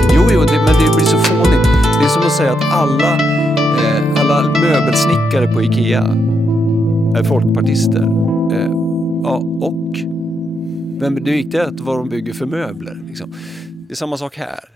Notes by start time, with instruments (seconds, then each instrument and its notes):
Already playing: tine electric piano A2 E3 A3 C4, guzheng G4 A4 D5 E5
0.03 closed hi-hat
0.09 808-style bass A1, tine electric piano A2, guzheng B4, kick, closed hi-hat
0.29 tine electric piano E4, closed hi-hat
0.47 tine electric piano A2, guzheng A4, closed hi-hat
0.67 tine electric piano E3, guzheng G4, kick, closed hi-hat
0.74 closed hi-hat
0.80 closed hi-hat
0.87 tine electric piano A2, closed hi-hat
0.93 closed hi-hat
0.99 closed hi-hat
1.06 tine electric piano A3, guzheng A4, closed hi-hat
1.25 tine electric piano A2, clap, closed hi-hat
1.44 tine electric piano C4, guzheng B4, kick, closed hi-hat
1.64 tine electric piano A2, guzheng B4, kick, closed hi-hat
1.74 kick
1.83 tine electric piano E4, guzheng A4, closed hi-hat
1.93 closed hi-hat
2.03 tine electric piano D3, guzheng D5
2.22 tine electric piano F3, guzheng C5
2.42 tine electric piano D3
2.61 tine electric piano A3, guzheng D5
2.80 tine electric piano D3
2.99 tine electric piano D4, guzheng E5
3.19 tine electric piano D3, guzheng E5
3.38 tine electric piano E4
3.57 tine electric piano D3, guzheng D5
3.77 tine electric piano F3, guzheng C5
3.97 tine electric piano D3
4.16 tine electric piano A3, guzheng D5
4.35 tine electric piano D3
4.54 tine electric piano D4, guzheng E5
4.74 tine electric piano D3, guzheng E5
4.93 tine electric piano E4, guzheng D5
5.13 tine electric piano A2
5.31 tine electric piano E3
5.51 tine electric piano A2
5.70 tine electric piano A3
5.90 tine electric piano A2
6.09 tine electric piano C4
6.29 tine electric piano A2
6.48 tine electric piano E4
6.67 tine electric piano A2
6.87 tine electric piano E3
7.06 tine electric piano A2
7.25 tine electric piano A3
7.45 tine electric piano A2
7.64 tine electric piano C4
7.83 tine electric piano A2
8.03 tine electric piano E4
8.16 tine electric piano E3
8.20 tine electric piano A3 C4
8.28 tine electric piano E4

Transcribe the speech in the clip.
Jo, jo, det, men det blir så fånigt. Det är som att säga att alla, eh, alla möbelsnickare på Ikea är folkpartister. Eh, ja, och? Men det viktiga är att vad de bygger för möbler. Liksom. Det är samma sak här.